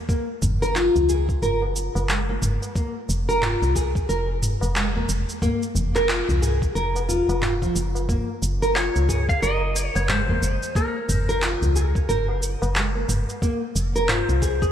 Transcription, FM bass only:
0.42 F#1
0.96 C#2
1.42 F#1
1.95 F#1
2.42 F#1
3.09 F1
3.62 C2
4.09 F1
4.62 F1
5.09 F1
5.75 F1
6.29 C2
6.75 F1
7.29 F1
7.75 F#1
8.42 F#1
8.96 C#2
9.42 F#1
9.96 F#1
10.42 F#1
11.09 F#1
11.62 C#2
12.09 F#1
12.62 F#1
13.09 F#1
13.76 F1
14.29 C2

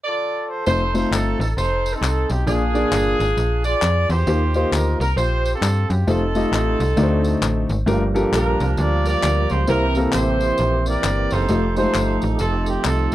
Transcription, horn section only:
0.04 F4 A4 D5
0.49 C5
0.67 D#4 A4 C5
0.96 C5
1.13 A4
1.40 A4
1.58 D#4 A4 C5
1.93 C4 D#4 A4
2.31 G4
2.47 D4 F4 G#4
3.65 F4 G#4 D5
4.10 F4 G4 C5
4.55 C5
4.72 A#4
5.01 A#4
5.17 F4 G4 C5
5.55 C4 F4 A4
5.90 G4
6.09 C4 D#4 A4
8.32 D4 F4 A#4
8.79 F4 A#4 D5
9.07 F4 A#4 D5
9.51 C5
9.69 E4 G4 A#4
9.97 A#4
10.14 E4 G4 C5
10.88 G4 A#4 D5
11.32 D#4 A4 C5
11.78 D#4 A4 C5
12.39 C4 D#4 A4
12.68 G4
12.86 A4

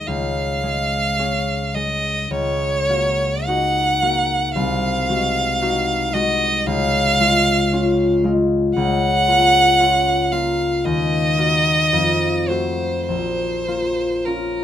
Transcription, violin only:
0.07 F5
1.75 D#5
2.31 C#5
3.46 F#5
4.56 F5
6.13 D#5
6.66 F5
8.75 F#5
10.32 F5
10.85 D#5
12.48 C5
13.07 C5
14.26 A#4

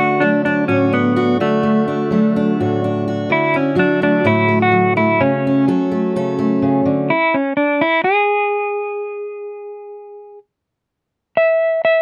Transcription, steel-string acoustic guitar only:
Already playing: D3 A3 D4
0.21 F#3 A3
0.46 D4
0.68 A2 F#4
0.93 D4
1.16 F#4
1.40 D3 F#4
1.63 A3
1.88 D4
2.11 F#3 A3
2.36 D4
2.60 A2 F#4
2.84 D4
3.08 F#4
3.30 D3
3.54 E4
3.75 F#3 F#4
4.02 A3
4.24 A2 A3
4.48 A3
4.71 F#3
4.97 A3
5.20 C#3
5.47 C#4
5.68 F#3 A4
5.92 A3
6.16 C#3 A4
6.39 A3
6.62 C#3
6.85 D3

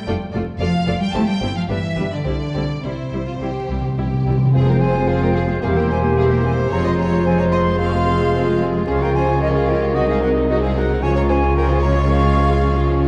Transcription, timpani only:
2.25 C3
2.32 C3
2.56 C3
2.64 C3
2.72 C3
2.79 C3
2.87 C3
2.95 C3
3.03 C3
3.19 C3
3.27 C3
3.36 C3
3.42 C3
3.51 C3
3.60 C3
3.67 C3
3.74 C3
3.82 C3
3.92 C3
3.99 C3
4.06 C3
4.14 C3
4.22 C3
4.30 C3
4.38 C3
4.45 C3
4.55 F2
6.72 F2

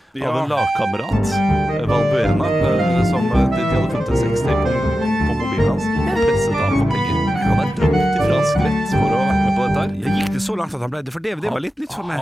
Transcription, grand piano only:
1.10 G1 G2 D3 G3 A#3 G4
1.49 D2 D3 G3 A#3 G4
1.86 G1 G2 D3 G3 A#3 G4
2.23 G1 G2 D#3 G3 A#3 G4
2.60 G1 G2 D#3 G3 A#3 G4
2.96 G1 G2 D#3 G3 A#3 G4
3.34 C2 C3 E3 G3 C4 G4
3.71 G1 G2 E3 G3 C4 G4
4.08 C2 C3 E3 G3 C4 G4
4.32 B1 C2
4.40 C#2 D3 G3
4.44 D2 A#3 G4
4.82 D2 D3 G3 A#3 G4
5.20 D2 D3 F#3 A3 F#4
5.57 G1 G2 D3 G3 A#3 G4
5.95 D2 D3 G3 A#3 G4
6.32 G1 G2 D3 G3 A#3 G4
6.57 F#1 G1
6.65 G#1
6.70 A1 A2 C#3 G3 A3 E4
7.07 E1 E2 C#3 G3 A3 E4
7.44 A1 A2 C#3 G3 A3 E4
7.81 D2 D3 F#3 A3 F#4
8.19 A1 A2 D3 F#3 A3 F#4
8.55 D2 D3 F#3 A3 F#4
8.92 G1 G2 D3 G3 A#3 G4
9.29 D2 D3 G3 A#3 G4
9.67 G1 G2 D3 G3 A#3 G4
10.05 G2 A#3 D4 G4

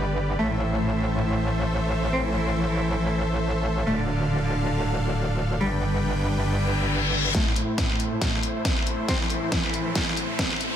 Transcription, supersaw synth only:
Already playing: G3 G4 B4 D5
0.39 A3 A4 C5 E5
3.87 D3 D4 F5
5.61 G3 D4 B4 G5
7.35 A2 A3 E4 C5

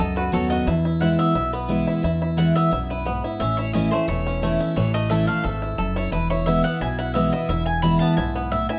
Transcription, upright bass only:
0.00 C#2
0.33 D#2
0.67 E2
1.34 B1
2.03 E2
2.71 B1
3.40 A1
4.08 E1
4.76 A1
5.44 G#1
5.78 F#1
6.12 E1
6.80 B1
7.48 E1
8.17 B1

